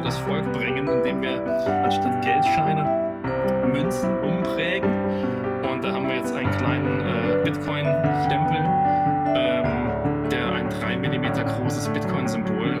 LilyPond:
<<
  \new Staff \with { instrumentName = "Vibraphone" } { \time 4/4 \key c \lydian \tempo 4 = 75 r4 b'16 d''8 e''16 fis''16 g''8 g''8. e''8 | c''2. r4 | r4 b'16 d''8 e''16 fis''16 g''8 g''8. e''8 | d''2. r4 | }
  \new Staff \with { instrumentName = "Grand piano" } { \clef bass \time 4/4 \key c \lydian <c, c>16 g16 b16 g'16 e'16 g16 e'16 b16 <g, g>16 g16 b,16 g'16 e'16 g16 e'8 | <c, c>16 g16 b,16 g'16 e'16 g16 e'8 <g, g>16 g16 b,16 g'16 e'16 g16 e'16 b16 | <g,, g,>16 d16 b16 fis16 d'16 d16 d'16 b16 <d, d>16 d16 b16 fis16 d'16 d16 d'16 b16 | <d,, d,>16 a,16 d16 a16 fis16 a,16 fis16 d16 <a,, a,>16 a,16 d16 a16 fis16 a,16 fis16 d16 | }
>>